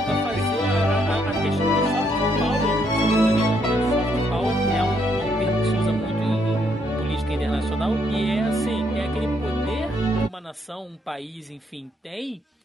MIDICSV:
0, 0, Header, 1, 6, 480
1, 0, Start_track
1, 0, Key_signature, 2, "major"
1, 0, Tempo, 506757
1, 553, Time_signature, 6, 3, 24, 8
1, 2953, Tempo, 530973
1, 6313, Tempo, 510638
1, 9571, End_track
2, 0, Start_track
2, 0, Title_t, "Violin section"
2, 0, Program_c, 0, 48
2, 100, Note_on_c, 0, 78, 48
2, 326, Note_off_c, 0, 78, 0
2, 328, Note_on_c, 0, 79, 55
2, 561, Note_off_c, 0, 79, 0
2, 566, Note_on_c, 0, 76, 62
2, 798, Note_off_c, 0, 76, 0
2, 811, Note_on_c, 0, 74, 53
2, 918, Note_off_c, 0, 74, 0
2, 921, Note_on_c, 0, 76, 50
2, 1032, Note_on_c, 0, 78, 61
2, 1034, Note_off_c, 0, 76, 0
2, 1108, Note_off_c, 0, 78, 0
2, 1266, Note_on_c, 0, 79, 64
2, 1342, Note_off_c, 0, 79, 0
2, 1507, Note_on_c, 0, 83, 61
2, 1747, Note_off_c, 0, 83, 0
2, 1753, Note_on_c, 0, 81, 62
2, 1994, Note_off_c, 0, 81, 0
2, 2001, Note_on_c, 0, 83, 69
2, 2236, Note_off_c, 0, 83, 0
2, 2241, Note_on_c, 0, 80, 62
2, 2356, Note_off_c, 0, 80, 0
2, 2368, Note_on_c, 0, 81, 60
2, 2477, Note_off_c, 0, 81, 0
2, 2481, Note_on_c, 0, 83, 66
2, 2713, Note_on_c, 0, 85, 72
2, 2716, Note_off_c, 0, 83, 0
2, 2949, Note_off_c, 0, 85, 0
2, 2951, Note_on_c, 0, 88, 67
2, 3185, Note_on_c, 0, 85, 69
2, 3186, Note_off_c, 0, 88, 0
2, 3258, Note_off_c, 0, 85, 0
2, 3421, Note_on_c, 0, 76, 70
2, 3494, Note_off_c, 0, 76, 0
2, 3651, Note_on_c, 0, 74, 52
2, 3772, Note_off_c, 0, 74, 0
2, 3781, Note_on_c, 0, 76, 50
2, 3899, Note_off_c, 0, 76, 0
2, 3901, Note_on_c, 0, 78, 55
2, 3974, Note_off_c, 0, 78, 0
2, 4134, Note_on_c, 0, 79, 58
2, 4369, Note_off_c, 0, 79, 0
2, 4387, Note_on_c, 0, 78, 52
2, 4622, Note_off_c, 0, 78, 0
2, 4622, Note_on_c, 0, 76, 47
2, 4858, Note_off_c, 0, 76, 0
2, 4872, Note_on_c, 0, 74, 49
2, 5597, Note_off_c, 0, 74, 0
2, 6324, Note_on_c, 0, 74, 31
2, 6546, Note_off_c, 0, 74, 0
2, 6568, Note_on_c, 0, 69, 30
2, 6808, Note_off_c, 0, 69, 0
2, 6808, Note_on_c, 0, 74, 30
2, 7049, Note_off_c, 0, 74, 0
2, 7054, Note_on_c, 0, 69, 31
2, 7294, Note_off_c, 0, 69, 0
2, 7296, Note_on_c, 0, 74, 29
2, 7519, Note_off_c, 0, 74, 0
2, 7546, Note_on_c, 0, 69, 31
2, 7781, Note_off_c, 0, 69, 0
2, 7787, Note_on_c, 0, 74, 37
2, 8003, Note_off_c, 0, 74, 0
2, 8034, Note_on_c, 0, 71, 33
2, 8243, Note_on_c, 0, 74, 37
2, 8259, Note_off_c, 0, 71, 0
2, 8479, Note_on_c, 0, 71, 39
2, 8480, Note_off_c, 0, 74, 0
2, 8716, Note_off_c, 0, 71, 0
2, 8727, Note_on_c, 0, 74, 35
2, 8943, Note_off_c, 0, 74, 0
2, 8964, Note_on_c, 0, 71, 39
2, 9192, Note_on_c, 0, 69, 47
2, 9198, Note_off_c, 0, 71, 0
2, 9416, Note_off_c, 0, 69, 0
2, 9440, Note_on_c, 0, 73, 39
2, 9571, Note_off_c, 0, 73, 0
2, 9571, End_track
3, 0, Start_track
3, 0, Title_t, "Violin section"
3, 0, Program_c, 1, 48
3, 77, Note_on_c, 1, 67, 40
3, 81, Note_on_c, 1, 74, 40
3, 299, Note_off_c, 1, 67, 0
3, 299, Note_off_c, 1, 74, 0
3, 310, Note_on_c, 1, 74, 38
3, 311, Note_on_c, 1, 67, 41
3, 542, Note_off_c, 1, 74, 0
3, 547, Note_off_c, 1, 67, 0
3, 549, Note_on_c, 1, 71, 43
3, 553, Note_on_c, 1, 74, 41
3, 773, Note_off_c, 1, 71, 0
3, 775, Note_off_c, 1, 74, 0
3, 778, Note_on_c, 1, 76, 36
3, 779, Note_on_c, 1, 67, 37
3, 1019, Note_on_c, 1, 71, 40
3, 1022, Note_off_c, 1, 67, 0
3, 1022, Note_off_c, 1, 76, 0
3, 1023, Note_on_c, 1, 74, 39
3, 1253, Note_on_c, 1, 76, 42
3, 1261, Note_on_c, 1, 67, 45
3, 1263, Note_off_c, 1, 71, 0
3, 1265, Note_off_c, 1, 74, 0
3, 1488, Note_on_c, 1, 74, 44
3, 1494, Note_on_c, 1, 71, 40
3, 1502, Note_off_c, 1, 76, 0
3, 1506, Note_off_c, 1, 67, 0
3, 1725, Note_off_c, 1, 74, 0
3, 1727, Note_off_c, 1, 71, 0
3, 1742, Note_on_c, 1, 76, 43
3, 1743, Note_on_c, 1, 67, 39
3, 1981, Note_on_c, 1, 74, 46
3, 1983, Note_on_c, 1, 68, 45
3, 1989, Note_off_c, 1, 67, 0
3, 1989, Note_off_c, 1, 76, 0
3, 2209, Note_off_c, 1, 74, 0
3, 2211, Note_off_c, 1, 68, 0
3, 2224, Note_on_c, 1, 65, 40
3, 2226, Note_on_c, 1, 71, 42
3, 2467, Note_off_c, 1, 65, 0
3, 2467, Note_on_c, 1, 74, 43
3, 2468, Note_off_c, 1, 71, 0
3, 2469, Note_on_c, 1, 68, 40
3, 2706, Note_on_c, 1, 76, 45
3, 2709, Note_off_c, 1, 74, 0
3, 2709, Note_on_c, 1, 69, 49
3, 2710, Note_off_c, 1, 68, 0
3, 2933, Note_off_c, 1, 76, 0
3, 2935, Note_off_c, 1, 69, 0
3, 2951, Note_on_c, 1, 64, 44
3, 2953, Note_on_c, 1, 73, 42
3, 3185, Note_off_c, 1, 64, 0
3, 3187, Note_off_c, 1, 73, 0
3, 3193, Note_on_c, 1, 76, 41
3, 3194, Note_on_c, 1, 69, 41
3, 3425, Note_on_c, 1, 71, 45
3, 3426, Note_off_c, 1, 76, 0
3, 3426, Note_on_c, 1, 66, 42
3, 3427, Note_off_c, 1, 69, 0
3, 3645, Note_off_c, 1, 71, 0
3, 3646, Note_off_c, 1, 66, 0
3, 3668, Note_on_c, 1, 62, 38
3, 3674, Note_on_c, 1, 74, 40
3, 3899, Note_on_c, 1, 66, 39
3, 3901, Note_on_c, 1, 71, 39
3, 3902, Note_off_c, 1, 62, 0
3, 3905, Note_off_c, 1, 74, 0
3, 4121, Note_off_c, 1, 71, 0
3, 4128, Note_on_c, 1, 67, 39
3, 4132, Note_on_c, 1, 71, 38
3, 4136, Note_off_c, 1, 66, 0
3, 4354, Note_off_c, 1, 67, 0
3, 4356, Note_off_c, 1, 71, 0
3, 4373, Note_on_c, 1, 67, 37
3, 4378, Note_on_c, 1, 64, 37
3, 4599, Note_off_c, 1, 67, 0
3, 4610, Note_on_c, 1, 67, 34
3, 4612, Note_on_c, 1, 71, 34
3, 4618, Note_off_c, 1, 64, 0
3, 4848, Note_on_c, 1, 69, 34
3, 4852, Note_off_c, 1, 69, 0
3, 4852, Note_on_c, 1, 69, 34
3, 4857, Note_off_c, 1, 67, 0
3, 4858, Note_off_c, 1, 71, 0
3, 5083, Note_off_c, 1, 69, 0
3, 5092, Note_on_c, 1, 74, 30
3, 5095, Note_on_c, 1, 66, 30
3, 5342, Note_off_c, 1, 74, 0
3, 5344, Note_off_c, 1, 66, 0
3, 5346, Note_on_c, 1, 69, 31
3, 5348, Note_off_c, 1, 69, 0
3, 5348, Note_on_c, 1, 69, 29
3, 5579, Note_off_c, 1, 69, 0
3, 5590, Note_on_c, 1, 69, 31
3, 5594, Note_on_c, 1, 61, 34
3, 5816, Note_off_c, 1, 69, 0
3, 5817, Note_off_c, 1, 61, 0
3, 5825, Note_on_c, 1, 73, 31
3, 5833, Note_on_c, 1, 64, 32
3, 6057, Note_on_c, 1, 61, 28
3, 6063, Note_on_c, 1, 69, 29
3, 6071, Note_off_c, 1, 73, 0
3, 6075, Note_off_c, 1, 64, 0
3, 6301, Note_on_c, 1, 66, 29
3, 6304, Note_off_c, 1, 61, 0
3, 6307, Note_off_c, 1, 69, 0
3, 6534, Note_off_c, 1, 66, 0
3, 6541, Note_on_c, 1, 69, 28
3, 6782, Note_on_c, 1, 66, 31
3, 6795, Note_off_c, 1, 69, 0
3, 7035, Note_on_c, 1, 69, 34
3, 7036, Note_off_c, 1, 66, 0
3, 7280, Note_on_c, 1, 66, 34
3, 7284, Note_off_c, 1, 69, 0
3, 7511, Note_off_c, 1, 66, 0
3, 7527, Note_on_c, 1, 69, 33
3, 7769, Note_on_c, 1, 66, 35
3, 7772, Note_off_c, 1, 69, 0
3, 7993, Note_off_c, 1, 66, 0
3, 8018, Note_on_c, 1, 62, 33
3, 8251, Note_off_c, 1, 62, 0
3, 8255, Note_on_c, 1, 66, 39
3, 8486, Note_off_c, 1, 66, 0
3, 8497, Note_on_c, 1, 62, 43
3, 8725, Note_off_c, 1, 62, 0
3, 8728, Note_on_c, 1, 66, 38
3, 8943, Note_off_c, 1, 66, 0
3, 8961, Note_on_c, 1, 62, 43
3, 9196, Note_off_c, 1, 62, 0
3, 9207, Note_on_c, 1, 66, 43
3, 9424, Note_off_c, 1, 66, 0
3, 9447, Note_on_c, 1, 69, 41
3, 9571, Note_off_c, 1, 69, 0
3, 9571, End_track
4, 0, Start_track
4, 0, Title_t, "Viola section"
4, 0, Program_c, 2, 48
4, 61, Note_on_c, 2, 59, 36
4, 62, Note_on_c, 2, 62, 36
4, 288, Note_off_c, 2, 59, 0
4, 290, Note_off_c, 2, 62, 0
4, 300, Note_on_c, 2, 59, 36
4, 301, Note_on_c, 2, 62, 37
4, 537, Note_off_c, 2, 62, 0
4, 542, Note_off_c, 2, 59, 0
4, 548, Note_on_c, 2, 62, 42
4, 549, Note_on_c, 2, 64, 40
4, 772, Note_off_c, 2, 62, 0
4, 773, Note_off_c, 2, 64, 0
4, 807, Note_on_c, 2, 59, 38
4, 809, Note_on_c, 2, 62, 37
4, 1027, Note_off_c, 2, 62, 0
4, 1035, Note_on_c, 2, 64, 39
4, 1036, Note_off_c, 2, 59, 0
4, 1038, Note_on_c, 2, 62, 39
4, 1257, Note_off_c, 2, 62, 0
4, 1268, Note_on_c, 2, 62, 41
4, 1271, Note_off_c, 2, 64, 0
4, 1274, Note_on_c, 2, 59, 38
4, 1505, Note_off_c, 2, 62, 0
4, 1513, Note_off_c, 2, 59, 0
4, 1516, Note_on_c, 2, 62, 41
4, 1519, Note_on_c, 2, 64, 41
4, 1740, Note_off_c, 2, 62, 0
4, 1741, Note_off_c, 2, 64, 0
4, 1761, Note_on_c, 2, 59, 44
4, 1764, Note_on_c, 2, 62, 40
4, 1989, Note_off_c, 2, 62, 0
4, 1999, Note_off_c, 2, 59, 0
4, 2001, Note_on_c, 2, 56, 45
4, 2001, Note_on_c, 2, 62, 42
4, 2220, Note_off_c, 2, 56, 0
4, 2220, Note_off_c, 2, 62, 0
4, 2238, Note_on_c, 2, 59, 38
4, 2243, Note_off_c, 2, 59, 0
4, 2243, Note_on_c, 2, 59, 38
4, 2466, Note_on_c, 2, 56, 44
4, 2470, Note_on_c, 2, 62, 44
4, 2477, Note_off_c, 2, 59, 0
4, 2709, Note_off_c, 2, 56, 0
4, 2709, Note_on_c, 2, 61, 45
4, 2711, Note_off_c, 2, 62, 0
4, 2711, Note_on_c, 2, 52, 45
4, 2935, Note_off_c, 2, 61, 0
4, 2936, Note_off_c, 2, 52, 0
4, 2949, Note_on_c, 2, 64, 44
4, 2950, Note_on_c, 2, 57, 41
4, 3180, Note_on_c, 2, 61, 41
4, 3183, Note_on_c, 2, 52, 42
4, 3185, Note_off_c, 2, 57, 0
4, 3185, Note_off_c, 2, 64, 0
4, 3414, Note_on_c, 2, 50, 47
4, 3417, Note_on_c, 2, 59, 47
4, 3420, Note_off_c, 2, 61, 0
4, 3421, Note_off_c, 2, 52, 0
4, 3639, Note_off_c, 2, 50, 0
4, 3641, Note_off_c, 2, 59, 0
4, 3642, Note_on_c, 2, 54, 40
4, 3647, Note_on_c, 2, 62, 39
4, 3884, Note_on_c, 2, 59, 40
4, 3888, Note_off_c, 2, 54, 0
4, 3889, Note_on_c, 2, 50, 35
4, 3891, Note_off_c, 2, 62, 0
4, 4102, Note_off_c, 2, 59, 0
4, 4111, Note_on_c, 2, 55, 38
4, 4113, Note_on_c, 2, 59, 37
4, 4131, Note_off_c, 2, 50, 0
4, 4338, Note_off_c, 2, 55, 0
4, 4346, Note_off_c, 2, 59, 0
4, 4346, Note_on_c, 2, 52, 35
4, 4349, Note_on_c, 2, 55, 34
4, 4592, Note_off_c, 2, 55, 0
4, 4602, Note_off_c, 2, 52, 0
4, 4602, Note_on_c, 2, 59, 35
4, 4603, Note_on_c, 2, 55, 33
4, 4845, Note_on_c, 2, 62, 35
4, 4846, Note_on_c, 2, 54, 37
4, 4853, Note_off_c, 2, 59, 0
4, 4854, Note_off_c, 2, 55, 0
4, 5079, Note_off_c, 2, 62, 0
4, 5080, Note_off_c, 2, 54, 0
4, 5090, Note_on_c, 2, 57, 31
4, 5095, Note_on_c, 2, 66, 31
4, 5337, Note_on_c, 2, 54, 29
4, 5339, Note_on_c, 2, 62, 32
4, 5341, Note_off_c, 2, 57, 0
4, 5343, Note_off_c, 2, 66, 0
4, 5570, Note_on_c, 2, 61, 32
4, 5573, Note_on_c, 2, 52, 31
4, 5585, Note_off_c, 2, 54, 0
4, 5586, Note_off_c, 2, 62, 0
4, 5805, Note_off_c, 2, 61, 0
4, 5806, Note_off_c, 2, 52, 0
4, 5813, Note_on_c, 2, 64, 28
4, 5814, Note_on_c, 2, 57, 28
4, 6065, Note_off_c, 2, 57, 0
4, 6065, Note_off_c, 2, 64, 0
4, 6066, Note_on_c, 2, 52, 28
4, 6068, Note_on_c, 2, 61, 30
4, 6307, Note_on_c, 2, 57, 31
4, 6309, Note_off_c, 2, 52, 0
4, 6310, Note_off_c, 2, 61, 0
4, 6537, Note_off_c, 2, 57, 0
4, 6540, Note_on_c, 2, 62, 28
4, 6794, Note_off_c, 2, 62, 0
4, 6800, Note_on_c, 2, 57, 29
4, 7043, Note_on_c, 2, 62, 30
4, 7046, Note_off_c, 2, 57, 0
4, 7286, Note_on_c, 2, 57, 32
4, 7288, Note_off_c, 2, 62, 0
4, 7514, Note_off_c, 2, 57, 0
4, 7531, Note_on_c, 2, 62, 31
4, 7764, Note_on_c, 2, 59, 35
4, 7774, Note_off_c, 2, 62, 0
4, 7991, Note_off_c, 2, 59, 0
4, 8006, Note_on_c, 2, 62, 34
4, 8242, Note_on_c, 2, 59, 36
4, 8245, Note_off_c, 2, 62, 0
4, 8480, Note_off_c, 2, 59, 0
4, 8481, Note_on_c, 2, 62, 35
4, 8712, Note_on_c, 2, 59, 35
4, 8717, Note_off_c, 2, 62, 0
4, 8935, Note_off_c, 2, 59, 0
4, 8949, Note_on_c, 2, 62, 40
4, 9190, Note_off_c, 2, 62, 0
4, 9200, Note_on_c, 2, 57, 41
4, 9420, Note_off_c, 2, 57, 0
4, 9445, Note_on_c, 2, 61, 38
4, 9571, Note_off_c, 2, 61, 0
4, 9571, End_track
5, 0, Start_track
5, 0, Title_t, "Cello section"
5, 0, Program_c, 3, 48
5, 66, Note_on_c, 3, 43, 41
5, 142, Note_off_c, 3, 43, 0
5, 309, Note_on_c, 3, 43, 42
5, 385, Note_off_c, 3, 43, 0
5, 547, Note_on_c, 3, 43, 51
5, 1179, Note_off_c, 3, 43, 0
5, 1269, Note_on_c, 3, 43, 46
5, 1910, Note_off_c, 3, 43, 0
5, 1993, Note_on_c, 3, 44, 51
5, 2626, Note_off_c, 3, 44, 0
5, 2708, Note_on_c, 3, 45, 56
5, 3337, Note_off_c, 3, 45, 0
5, 3417, Note_on_c, 3, 47, 53
5, 4048, Note_off_c, 3, 47, 0
5, 4130, Note_on_c, 3, 43, 44
5, 4771, Note_off_c, 3, 43, 0
5, 4855, Note_on_c, 3, 45, 42
5, 5503, Note_off_c, 3, 45, 0
5, 5587, Note_on_c, 3, 45, 40
5, 6228, Note_off_c, 3, 45, 0
5, 6311, Note_on_c, 3, 38, 35
5, 9154, Note_off_c, 3, 38, 0
5, 9192, Note_on_c, 3, 45, 48
5, 9571, Note_off_c, 3, 45, 0
5, 9571, End_track
6, 0, Start_track
6, 0, Title_t, "Double bass section"
6, 0, Program_c, 4, 48
6, 74, Note_on_c, 4, 31, 47
6, 150, Note_off_c, 4, 31, 0
6, 317, Note_on_c, 4, 31, 44
6, 393, Note_off_c, 4, 31, 0
6, 556, Note_on_c, 4, 31, 41
6, 1184, Note_off_c, 4, 31, 0
6, 1268, Note_on_c, 4, 31, 54
6, 1909, Note_off_c, 4, 31, 0
6, 1998, Note_on_c, 4, 32, 50
6, 2629, Note_off_c, 4, 32, 0
6, 2712, Note_on_c, 4, 33, 54
6, 3340, Note_off_c, 4, 33, 0
6, 3420, Note_on_c, 4, 35, 48
6, 4050, Note_off_c, 4, 35, 0
6, 4139, Note_on_c, 4, 31, 47
6, 4776, Note_off_c, 4, 31, 0
6, 4863, Note_on_c, 4, 33, 33
6, 5507, Note_off_c, 4, 33, 0
6, 5590, Note_on_c, 4, 33, 38
6, 6229, Note_off_c, 4, 33, 0
6, 6314, Note_on_c, 4, 38, 30
6, 9155, Note_off_c, 4, 38, 0
6, 9198, Note_on_c, 4, 33, 39
6, 9571, Note_off_c, 4, 33, 0
6, 9571, End_track
0, 0, End_of_file